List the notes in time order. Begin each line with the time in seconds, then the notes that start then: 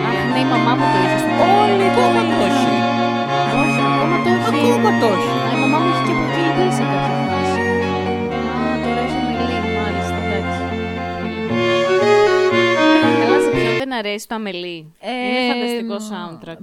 Already playing: C#3 F4 F#4
0.07 A#5
0.29 C3 D#4 F4 A5
0.55 C6
0.78 D#4 F4 A5
1.05 D#5
1.28 A#2 C#4 F4 F5
1.56 F#5
1.79 C#4 F4 F5
2.04 G#5
2.29 C#4 F4 A#5
3.28 C#3 C#4 F4
3.53 A#3 C#4 D#6
3.77 C#4 F4 C#6
4.01 A#3 C#4 C6
4.26 A#2 A#3 F4 A#5
4.52 C#4 A#4 C#6
4.77 A#3 F4 A#5
5.02 C#4 A#4
5.13 C#6
5.28 C3 C4 F4
5.53 A3 D#4 D#6
5.78 C4 F4 C#6
6.04 A3 D#4 C6
6.29 C#3 C#4 F4 A#5
6.54 A#3 C#4 F#5
6.80 C#4 F4 G#5
7.06 A#3 C#4 F#5
7.30 F#2 C#4 F#4
7.55 A#3 A#4 A#5
7.80 C#4 F#4 G#5
8.06 A#3 A#4 F#5
8.31 D#2 C4 F#4 F5
8.57 A#3 D#4 D#5
8.83 C4 F#4 F5
9.09 A#3 D#4 F#5
9.35 F2 C4 F4 F5
9.63 A3 A4
9.89 C4 F4
10.17 A3 A4
10.43 C4 F4
10.70 A3 A4
10.96 C4 F4
11.23 A3 A4
11.50 A#2 F4 C#5
11.76 C#5
11.88 F#4
12.01 A#2 G#4 D#5
12.26 F#4 C#5
12.51 A#2 F4 C#5
12.77 D#4 C#5
13.02 A#2 C#4 A#4
13.28 F#4 C#5
13.53 C3 F4 A4 D#5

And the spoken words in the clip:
Αχ, δηλαδή. ναι, η μαμά μου το είχε στο κινητό. Όλοι το Ακόμα το είχαν. έχει. Όχι, ακόμα το έχει. Ακόμα το έχει. Α, η μαμά μου είχε και από Kill Bill σε κάποια φάση. Α, Α, τώρα έχει αμελή, μάλιστα, εντάξει. φίλη μου, η μαμά σου. Καλά, σε ποιον δεν αρέσει το αμελή; Ε, Είναι φανταστικό soundtrack.